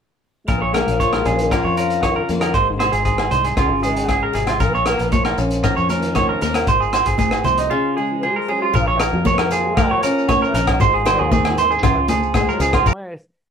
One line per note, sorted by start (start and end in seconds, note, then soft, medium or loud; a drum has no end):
0.48 0.83 A#1 medium
0.48 1.51 A#2 medium
0.48 0.61 A#4 medium
0.48 kick medium
0.48 closed hi-hat soft
0.62 0.74 C#5 medium
0.74 2.29 A#3 medium
0.74 0.99 A#4 medium
0.74 cross-stick medium
0.74 closed hi-hat soft
0.74 low agogo medium
0.88 1.22 A#1 medium
0.88 closed hi-hat soft
1.00 2.02 F3 medium
1.00 1.12 C#5 medium
1.00 kick medium
1.00 closed hi-hat soft
1.13 1.25 A#4 medium
1.13 cross-stick medium
1.13 low agogo medium
1.25 1.60 A#1 medium
1.25 1.77 C#4 medium
1.25 1.50 G#4 medium
1.25 closed hi-hat soft
1.39 closed hi-hat soft
1.51 2.55 F2 medium
1.51 2.55 F4 medium
1.51 1.64 A#4 medium
1.51 kick medium
1.51 cross-stick medium
1.51 closed hi-hat soft
1.51 low agogo medium
1.64 2.22 F2 medium
1.64 1.77 C#5 medium
1.77 2.52 C#4 soft
1.77 2.02 A#4 medium
1.77 closed hi-hat medium
1.90 closed hi-hat soft
2.03 2.16 C#5 medium
2.03 muted steel-string acoustic guitar stroke medium
2.03 kick medium
2.03 cross-stick medium
2.03 closed hi-hat soft
2.03 low agogo medium
2.16 2.28 A#4 medium
2.29 2.52 F2 medium
2.29 2.52 A#3 medium
2.29 closed hi-hat soft
2.41 2.54 A#4 medium
2.41 cross-stick medium
2.41 closed hi-hat soft
2.41 low agogo medium
2.54 2.89 G#1 medium
2.54 3.55 G#2 medium
2.54 2.67 C5 medium
2.54 kick medium
2.54 closed hi-hat soft
2.79 3.55 C4 medium
2.79 2.92 C5 medium
2.79 cross-stick medium
2.79 closed hi-hat soft
2.79 low agogo medium
2.92 3.28 G#1 medium
2.92 3.04 G#4 medium
2.92 closed hi-hat soft
3.05 3.59 D#3 medium
3.05 3.30 G#4 medium
3.05 kick medium
3.05 closed hi-hat soft
3.18 cross-stick medium
3.18 low agogo medium
3.31 3.55 C2 medium
3.31 3.56 D#4 medium
3.31 3.44 C5 medium
3.31 closed hi-hat soft
3.44 3.57 G#4 medium
3.44 closed hi-hat soft
3.56 3.69 C#2 medium
3.56 4.08 C#3 medium
3.56 3.82 F4 medium
3.56 kick medium
3.56 cross-stick medium
3.56 closed hi-hat soft
3.56 low agogo medium
3.69 4.28 G#1 medium
3.83 4.61 G#3 medium
3.83 4.08 G#4 medium
3.83 closed hi-hat soft
3.96 closed hi-hat soft
4.09 4.33 C#3 medium
4.09 4.22 G#4 medium
4.09 kick medium
4.09 cross-stick medium
4.09 closed hi-hat soft
4.09 low agogo soft
4.23 4.35 A#4 medium
4.33 4.58 G#1 medium
4.33 4.60 C3 medium
4.33 4.47 G#4 medium
4.33 closed hi-hat soft
4.47 4.60 F4 medium
4.47 cross-stick medium
4.47 closed hi-hat soft
4.47 low agogo medium
4.60 4.95 A#1 medium
4.60 5.64 A#2 medium
4.60 4.73 A#4 medium
4.60 kick medium
4.60 closed hi-hat soft
4.60 muted conga soft
4.60 shekere medium
4.75 4.87 C#5 medium
4.75 shekere soft
4.86 6.41 A#3 medium
4.86 5.12 A#4 medium
4.86 cross-stick medium
4.86 closed hi-hat soft
4.86 muted conga soft
4.86 low agogo medium
4.86 shekere medium
4.99 5.34 A#1 medium
4.99 closed hi-hat soft
5.12 6.14 F3 medium
5.12 5.25 C#5 medium
5.12 kick medium
5.12 closed hi-hat soft
5.12 high conga medium
5.12 shekere medium
5.25 5.38 A#4 medium
5.25 cross-stick medium
5.25 low agogo medium
5.38 5.73 A#1 medium
5.38 5.90 C#4 medium
5.38 closed hi-hat soft
5.38 shekere medium
5.51 closed hi-hat soft
5.51 shekere soft
5.64 6.67 F2 medium
5.64 5.76 A#4 medium
5.64 muted steel-string acoustic guitar stroke medium
5.64 kick medium
5.64 cross-stick medium
5.64 closed hi-hat soft
5.64 muted conga soft
5.64 low agogo medium
5.64 shekere medium
5.77 6.35 F2 medium
5.77 5.89 C#5 medium
5.77 shekere soft
5.89 6.65 C#4 soft
5.89 6.15 A#4 medium
5.89 closed hi-hat soft
5.89 high conga medium
5.89 shekere medium
6.02 closed hi-hat soft
6.15 6.64 F3 medium
6.15 6.28 C#5 medium
6.15 kick medium
6.15 cross-stick medium
6.15 closed hi-hat soft
6.15 high conga medium
6.15 low agogo soft
6.15 shekere medium
6.29 6.41 A#4 medium
6.41 6.65 D#2 medium
6.41 6.65 A#3 medium
6.41 6.54 A#4 medium
6.41 closed hi-hat soft
6.41 muted conga soft
6.41 shekere medium
6.54 6.67 A#4 medium
6.54 cross-stick medium
6.54 closed hi-hat soft
6.54 low agogo medium
6.67 7.02 G#1 medium
6.67 7.68 G#2 medium
6.67 6.80 C5 medium
6.67 kick medium
6.67 closed hi-hat soft
6.67 muted conga soft
6.67 shekere medium
6.80 6.93 G#4 medium
6.80 shekere soft
6.93 7.69 C4 medium
6.93 7.06 C5 medium
6.93 cross-stick medium
6.93 closed hi-hat soft
6.93 muted conga soft
6.93 low agogo medium
6.93 shekere medium
7.06 7.41 G#1 medium
7.06 7.18 G#4 medium
7.06 kick medium
7.06 closed hi-hat soft
7.06 shekere soft
7.18 7.44 A#2 medium
7.18 7.44 G#4 medium
7.18 kick medium
7.18 closed hi-hat soft
7.18 high conga medium
7.18 shekere medium
7.31 cross-stick medium
7.31 low agogo medium
7.31 shekere soft
7.44 7.68 C2 medium
7.44 7.70 C3 medium
7.44 7.57 C5 medium
7.44 closed hi-hat soft
7.44 high conga medium
7.44 low conga medium
7.44 shekere medium
7.58 7.71 D#4 medium
7.58 closed hi-hat soft
7.58 shekere soft
7.70 8.22 C#3 medium
7.70 7.95 F4 medium
7.97 8.75 G#3 medium
7.97 8.21 G#4 medium
8.23 8.71 F3 medium
8.23 8.35 G#4 medium
8.36 8.48 A#4 medium
8.48 8.71 C#4 medium
8.48 8.61 G#4 medium
8.62 8.74 F4 medium
8.74 9.09 A#1 medium
8.74 10.80 A#2 medium
8.74 8.87 A#4 medium
8.74 kick medium
8.74 muted conga soft
8.74 shekere medium
8.88 9.00 C#5 medium
9.00 9.25 A#4 medium
9.00 cross-stick medium
9.00 closed hi-hat soft
9.00 low agogo medium
9.00 shekere medium
9.13 10.05 F2 medium
9.25 9.77 A#3 medium
9.25 9.39 C#5 medium
9.25 kick medium
9.25 high conga medium
9.25 shekere medium
9.38 9.51 A#4 medium
9.38 cross-stick medium
9.38 low agogo medium
9.51 10.28 F3 medium
9.51 9.76 G#4 medium
9.51 closed hi-hat soft
9.51 muted conga soft
9.51 shekere medium
9.77 10.54 A#3 medium
9.77 9.90 A#4 medium
9.77 kick medium
9.77 cross-stick medium
9.77 muted conga soft
9.77 high conga medium
9.77 low agogo medium
9.77 shekere medium
9.91 10.03 C#5 medium
10.03 10.78 C#4 medium
10.03 10.28 A#4 medium
10.03 closed hi-hat medium
10.03 muted conga soft
10.03 shekere medium
10.18 shekere soft
10.29 10.41 C#5 medium
10.29 muted steel-string acoustic guitar stroke medium
10.29 kick medium
10.29 cross-stick medium
10.29 high conga medium
10.29 low agogo medium
10.29 shekere medium
10.42 10.54 A#4 medium
10.42 shekere soft
10.54 10.77 A#1 medium
10.54 10.78 A#3 medium
10.54 10.67 A#4 medium
10.54 closed hi-hat medium
10.54 shekere medium
10.67 10.80 A#4 medium
10.67 kick medium
10.67 cross-stick medium
10.67 low agogo medium
10.80 11.15 G#1 medium
10.80 11.80 G#2 medium
10.80 10.93 C5 loud
10.80 kick medium
10.80 muted conga soft
10.80 shekere medium
10.94 11.06 G#4 medium
11.05 11.57 D#3 medium
11.05 11.19 C5 medium
11.05 cross-stick medium
11.05 closed hi-hat soft
11.05 low agogo medium
11.05 shekere medium
11.19 11.77 D#2 medium
11.19 11.31 G#4 medium
11.32 11.80 C4 medium
11.32 11.57 G#4 medium
11.32 kick medium
11.32 high conga loud
11.32 shekere medium
11.45 cross-stick medium
11.45 low agogo medium
11.57 11.70 C5 medium
11.57 closed hi-hat soft
11.57 muted conga soft
11.57 shekere medium
11.71 11.83 G#4 medium
11.71 shekere soft
11.83 12.52 C#2 loud
11.83 12.09 C#3 medium
11.83 12.08 F4 medium
11.83 kick medium
11.83 cross-stick medium
11.83 muted conga soft
11.83 low conga medium
11.83 low agogo medium
11.83 shekere medium
12.08 12.59 F3 medium
12.08 12.34 G#4 medium
12.08 closed hi-hat medium
12.08 muted conga soft
12.08 high conga medium
12.08 shekere medium
12.23 shekere soft
12.34 12.87 G#3 medium
12.34 12.48 G#4 medium
12.34 kick medium
12.34 cross-stick medium
12.34 high conga medium
12.34 low agogo medium
12.34 shekere medium
12.49 12.61 A#4 medium
12.49 shekere soft
12.60 12.83 C#2 loud
12.60 12.83 F3 medium
12.60 12.73 G#4 medium
12.60 closed hi-hat soft
12.60 shekere medium
12.73 12.86 F4 medium
12.73 kick medium
12.73 cross-stick medium
12.73 low agogo medium
12.86 12.93 A#1 medium
12.86 12.93 A#2 medium
12.86 12.93 A#4 loud
12.86 kick medium
12.86 muted conga soft
12.86 shekere medium